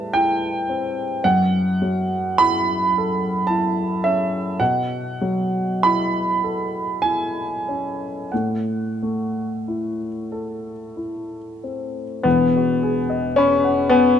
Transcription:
0.00 1.20 A2 soft
0.00 1.26 G3 soft
0.00 0.15 E4 soft
0.00 0.47 B4 soft
0.00 0.14 A5 medium
0.13 1.02 E4 soft
0.13 1.23 G5 medium
0.69 1.24 C4 soft
1.24 4.56 F#2 soft
1.24 2.41 F#5 medium
1.82 2.75 F#3 soft
2.38 3.28 E4 soft
2.38 3.48 B5 loud
2.98 3.83 A4 soft
3.47 4.37 E4 soft
3.47 4.03 A5 medium
4.04 4.61 C#4 soft
4.04 4.60 E5 medium
4.60 8.27 B2 soft
4.60 5.83 F#5 medium
5.21 6.19 F#3 soft
5.83 6.78 E4 soft
5.83 7.02 B5 medium
6.44 7.40 A4 soft
7.02 8.05 E4 soft
7.02 8.31 G#5 medium
7.68 8.33 C#4 soft
8.32 12.23 A2 soft
8.32 11.63 F#5 medium
9.02 10.07 A3 soft
9.68 10.72 E4 soft
10.32 11.36 A4 soft
10.97 12.02 E4 soft
11.64 12.26 C4 soft
12.23 14.20 E1 soft
12.23 14.20 E2 soft
12.23 13.37 B3 medium
12.56 13.00 F#4 soft
12.83 13.27 G#4 soft
13.10 13.54 D#5 soft
13.36 13.92 C#4 medium
13.36 13.82 B5 soft
13.65 14.09 F#5 soft
13.89 14.20 B3 medium
13.89 14.20 G#5 soft

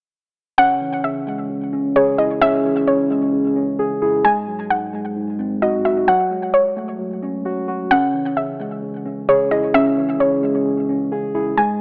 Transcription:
0.58 1.03 C#3 medium
0.58 1.96 C#4 medium
0.58 1.01 F#5 loud
0.81 1.96 E3 medium
1.04 1.48 C#3 medium
1.04 1.92 E5 medium
1.27 2.42 G#3 medium
1.50 1.95 C#3 medium
1.73 2.87 C#4 medium
1.96 2.41 C#3 medium
1.96 2.17 G#4 medium
1.96 2.18 C#5 medium
2.18 3.33 E4 medium
2.18 3.56 G#4 medium
2.18 2.40 D#5 medium
2.41 2.86 C#3 medium
2.41 3.79 C#4 loud
2.41 2.85 E5 loud
2.64 3.79 E3 medium
2.87 3.31 C#3 medium
2.87 3.75 C#5 medium
3.11 4.25 G#3 loud
3.33 3.78 C#3 medium
3.56 4.25 C#4 medium
3.79 4.25 C#3 medium
3.79 4.01 G#4 medium
4.02 4.25 E4 medium
4.02 4.25 G#4 medium
4.24 4.69 G#2 medium
4.24 5.62 G#3 medium
4.24 4.68 G#5 loud
4.48 5.62 F#3 medium
4.70 5.15 G#2 medium
4.70 5.58 F#5 medium
4.93 6.08 G#3 medium
5.16 5.61 G#2 medium
5.39 6.08 C4 medium
5.62 6.08 G#2 medium
5.62 5.84 F#4 medium
5.62 5.84 D#5 medium
5.85 6.08 D#4 medium
5.85 6.08 F#4 medium
5.85 6.07 E5 medium
6.08 6.53 F#3 medium
6.08 7.45 F#3 loud
6.08 6.51 F#5 loud
6.31 7.45 G#3 medium
6.54 6.98 F#3 medium
6.54 7.41 C#5 medium
6.77 7.91 A3 medium
6.99 7.44 F#3 medium
7.23 7.91 C#4 medium
7.45 7.91 F#3 medium
7.45 7.67 F#4 medium
7.68 7.91 F#4 medium
7.91 8.36 C#3 medium
7.91 9.29 C#4 medium
7.91 8.34 F#5 loud
8.14 9.28 E3 medium
8.37 8.81 C#3 medium
8.37 9.24 E5 medium
8.60 9.74 G#3 medium
8.82 9.27 C#3 medium
9.06 10.20 C#4 medium
9.28 9.73 C#3 medium
9.28 9.50 G#4 medium
9.28 9.50 C#5 medium
9.51 10.66 E4 medium
9.51 10.89 G#4 medium
9.51 9.73 D#5 medium
9.74 10.19 C#3 medium
9.74 11.12 C#4 loud
9.74 10.17 E5 loud
9.97 11.12 E3 medium
10.20 10.64 C#3 medium
10.20 11.08 C#5 medium
10.43 11.58 G#3 loud
10.65 11.11 C#3 medium
10.89 11.58 C#4 medium
11.12 11.58 C#3 medium
11.12 11.33 G#4 medium
11.35 11.58 E4 medium
11.35 11.58 G#4 medium
11.57 11.81 G#2 medium
11.57 11.81 G#3 medium
11.57 11.81 G#5 medium

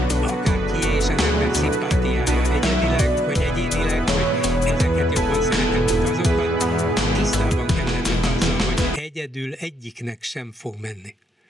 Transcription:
0.00 8.96 B2 medium
0.00 3.31 D3 medium
0.00 3.32 F#3 medium
0.00 0.42 B3 medium
0.00 0.42 D4 medium
0.00 0.42 F#4 medium
0.00 3.31 F#4 loud
0.00 0.42 B4 medium
0.10 0.25 B1 loud
0.10 0.38 D4 medium
0.10 0.24 A4 medium
0.10 open hi-hat medium
0.10 shaker medium
0.28 shaker soft
0.46 0.75 F#1 loud
0.46 0.74 F#3 loud
0.46 2.23 B3 medium
0.46 2.23 D4 medium
0.46 8.96 E4 medium
0.46 2.23 F#4 medium
0.46 1.20 A4 medium
0.46 1.15 A4 loud
0.46 2.23 B4 loud
0.46 kick loud
0.46 closed hi-hat medium
0.46 shaker soft
0.82 1.11 F#1 medium
0.82 1.10 F#4 medium
0.82 closed hi-hat medium
0.82 shaker medium
1.00 shaker soft
1.18 1.48 D2 medium
1.18 1.35 F#3 loud
1.18 1.56 G#4 medium
1.18 1.52 G#4 medium
1.18 snare loud
1.18 closed hi-hat medium
1.18 shaker soft
1.55 1.69 D2 loud
1.55 2.23 A4 medium
1.55 2.27 A4 medium
1.55 open hi-hat medium
1.55 shaker medium
1.73 shaker soft
1.91 2.20 B1 medium
1.91 2.25 F#3 loud
1.91 kick loud
1.91 closed hi-hat medium
1.91 shaker soft
2.27 2.56 B1 loud
2.27 3.31 B3 medium
2.27 3.31 D4 medium
2.27 2.54 D4 medium
2.27 3.31 F#4 medium
2.27 3.31 B4 loud
2.27 closed hi-hat medium
2.27 shaker medium
2.45 shaker soft
2.63 2.78 B1 medium
2.63 2.91 F#3 loud
2.63 2.97 E5 loud
2.63 3.01 E5 loud
2.63 snare loud
2.63 closed hi-hat medium
2.63 shaker soft
2.81 2.96 B1 medium
2.99 3.14 B1 loud
2.99 3.27 F#4 medium
2.99 3.68 D5 loud
2.99 3.72 D5 loud
2.99 kick loud
2.99 open hi-hat medium
2.99 shaker medium
3.17 shaker soft
3.35 3.64 E1 loud
3.35 8.96 G#2 medium
3.35 8.96 E3 medium
3.35 3.52 E3 loud
3.35 8.96 B3 medium
3.35 5.12 B3 medium
3.35 5.12 E4 medium
3.35 5.12 G#4 medium
3.35 5.12 B4 loud
3.35 kick loud
3.35 closed hi-hat loud
3.35 shaker soft
3.72 4.01 E1 medium
3.72 closed hi-hat medium
3.72 shaker medium
3.90 shaker soft
4.08 4.22 E1 loud
4.08 4.42 E3 loud
4.08 4.76 C#5 loud
4.08 snare loud
4.08 closed hi-hat medium
4.08 shaker soft
4.44 4.73 E1 medium
4.44 4.71 B3 medium
4.44 open hi-hat medium
4.44 shaker medium
4.62 shaker soft
4.80 5.09 E2 loud
4.80 5.07 E3 loud
4.80 5.14 B4 loud
4.80 kick loud
4.80 closed hi-hat medium
4.80 shaker soft
5.16 5.45 E1 medium
5.16 6.20 B3 medium
5.16 5.44 E4 medium
5.16 6.20 E4 medium
5.16 6.26 A4 loud
5.16 6.21 A4 loud
5.16 6.20 B4 loud
5.16 6.20 G#5 medium
5.16 kick medium
5.16 closed hi-hat medium
5.16 shaker medium
5.34 shaker soft
5.52 5.67 E1 medium
5.52 5.69 E3 loud
5.52 snare loud
5.52 closed hi-hat medium
5.52 shaker soft
5.71 5.85 E1 medium
5.88 6.03 E1 medium
5.88 open hi-hat medium
5.88 shaker medium
6.07 shaker soft
6.25 6.54 E2 medium
6.25 6.59 E3 loud
6.25 8.01 B3 medium
6.25 8.01 E4 medium
6.25 8.01 G#4 medium
6.25 8.42 G#4 loud
6.25 8.38 G#4 medium
6.25 8.01 B4 loud
6.25 kick loud
6.25 closed hi-hat loud
6.25 shaker soft
6.61 6.90 E2 medium
6.61 6.88 B3 medium
6.61 closed hi-hat medium
6.61 shaker medium
6.79 shaker soft
6.97 7.26 G#1 medium
6.97 7.24 E3 loud
6.97 snare loud
6.97 closed hi-hat medium
6.97 shaker soft
7.33 7.48 G#1 medium
7.33 7.60 E4 medium
7.33 open hi-hat medium
7.33 shaker medium
7.51 kick medium
7.51 shaker soft
7.69 7.98 E1 medium
7.69 7.86 E3 loud
7.69 kick loud
7.69 snare medium
7.69 closed hi-hat medium
7.69 shaker soft
7.87 snare medium
8.05 8.34 E1 loud
8.05 snare medium
8.05 closed hi-hat medium
8.05 shaker medium
8.24 snare medium
8.24 shaker soft
8.42 8.56 E1 medium
8.42 8.76 E3 loud
8.42 snare medium
8.42 closed hi-hat loud
8.42 shaker soft
8.60 8.74 E1 medium
8.60 snare medium
8.78 8.92 E1 loud
8.78 8.96 B3 loud
8.78 8.96 B3 medium
8.78 8.96 E4 medium
8.78 8.96 G#4 medium
8.78 8.96 B4 loud
8.78 kick loud
8.78 snare loud
8.78 open hi-hat medium
8.78 shaker medium

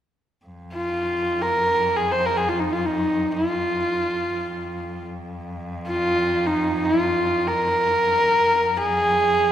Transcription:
0.46 4.40 F2 soft
0.74 1.44 F4 medium
1.42 1.98 A#4 medium
1.97 2.13 G#4 medium
2.12 2.27 C5 medium
2.26 2.38 A#4 medium
2.37 2.50 G#4 medium
2.49 2.61 F4 medium
2.60 2.74 D#4 medium
2.73 2.87 F4 medium
2.86 3.34 D#4 medium
3.32 5.07 F4 medium
4.41 8.37 F2 medium
5.87 6.48 F4 medium
6.46 6.86 D#4 medium
6.84 7.49 F4 medium
7.47 8.79 A#4 medium
8.38 9.51 F2 medium
8.77 9.51 G#4 medium

